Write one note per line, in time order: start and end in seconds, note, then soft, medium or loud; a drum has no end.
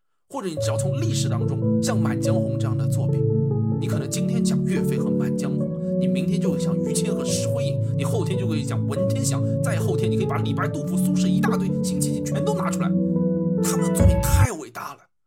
0.57 0.98 A2 medium
0.57 3.89 C#3 medium
0.57 3.89 A3 medium
0.57 3.89 E4 medium
0.57 1.37 C#5 loud
0.78 1.83 C#3 medium
0.99 1.40 A2 medium
1.20 2.25 E3 medium
1.41 1.82 A2 medium
1.41 1.59 A4 medium
1.62 2.67 A3 medium
1.62 2.21 B4 medium
1.83 2.24 A2 medium
2.04 3.09 C#4 medium
2.25 2.66 A2 medium
2.25 3.05 C#5 loud
2.46 3.51 C#3 medium
2.67 3.07 A2 medium
2.88 3.93 E3 medium
3.08 3.50 A2 medium
3.08 3.27 A4 medium
3.30 3.93 A3 medium
3.30 3.48 A4 medium
3.51 3.93 A2 medium
3.51 3.69 G#4 medium
3.71 3.93 C#4 medium
3.71 3.90 A4 medium
3.93 5.59 D3 medium
3.93 4.33 D3 medium
3.93 5.59 A3 medium
3.93 7.25 F#4 medium
3.93 4.73 D5 loud
4.13 5.18 F#3 medium
4.35 4.75 D3 medium
4.56 5.61 A3 medium
4.77 5.18 D3 medium
4.77 4.95 A4 medium
4.98 5.61 D4 medium
4.98 5.57 B4 medium
5.19 5.61 D3 medium
5.39 5.60 D5 medium
5.60 6.00 E3 medium
5.60 7.27 E3 medium
5.60 7.27 B3 medium
5.60 6.40 C#5 loud
5.82 6.87 F#3 medium
6.02 6.43 E3 medium
6.23 7.28 B3 medium
6.44 6.86 E3 medium
6.44 6.63 B4 medium
6.65 7.28 E4 medium
6.65 6.84 B4 medium
6.86 7.29 E3 medium
6.86 7.05 A4 medium
7.07 7.26 B4 medium
7.07 7.28 E5 medium
7.28 7.69 A2 medium
7.28 10.61 E3 medium
7.28 10.61 C#4 medium
7.28 12.28 A4 medium
7.28 8.08 C#5 loud
7.49 8.54 C#3 medium
7.70 8.11 A2 medium
7.91 8.96 E3 medium
8.12 8.53 A2 medium
8.12 8.31 A4 medium
8.33 9.38 A3 medium
8.33 8.92 B4 medium
8.54 8.95 A2 medium
8.75 9.80 C#4 medium
8.96 9.37 A2 medium
8.96 9.76 C#5 loud
9.17 10.22 C#3 medium
9.38 9.79 A2 medium
9.59 10.64 E3 medium
9.80 10.21 A2 medium
9.80 9.98 A4 medium
10.01 10.64 A3 medium
10.01 10.19 A4 medium
10.22 10.40 G#4 medium
10.43 10.64 C#4 loud
10.43 10.61 A4 medium
10.64 11.05 D3 medium
10.64 13.96 F#3 medium
10.64 12.30 D4 medium
10.64 11.44 D5 loud
10.85 11.90 F#3 medium
11.06 11.47 D3 medium
11.27 12.32 A3 medium
11.48 11.89 D3 medium
11.48 11.66 A4 medium
11.69 12.32 D4 medium
11.69 12.28 B4 medium
11.90 12.32 D3 medium
12.11 12.32 D5 medium
12.31 12.72 E3 medium
12.31 13.98 E4 medium
12.31 13.98 B4 medium
12.31 13.12 C#5 loud
12.53 13.58 F#3 medium
12.73 13.15 E3 medium
12.95 14.00 B3 medium
13.16 13.57 E3 medium
13.16 13.34 B4 medium
13.37 14.00 E4 medium
13.37 13.55 B4 medium
13.58 14.00 E3 medium
13.58 13.76 A4 medium
13.79 13.97 B4 medium
13.79 14.00 E5 medium
14.00 14.33 A1 loud
14.00 14.40 A2 medium
14.00 14.45 E3 medium
14.00 14.45 C#4 medium
14.00 14.45 A4 medium
14.00 14.45 C#5 loud
14.00 14.45 A5 loud
14.00 kick loud
14.00 closed hi-hat medium
14.00 crash loud
14.20 14.45 C#3 medium
14.20 closed hi-hat medium
14.31 14.45 A2 loud
14.41 14.45 A2 medium
14.41 closed hi-hat medium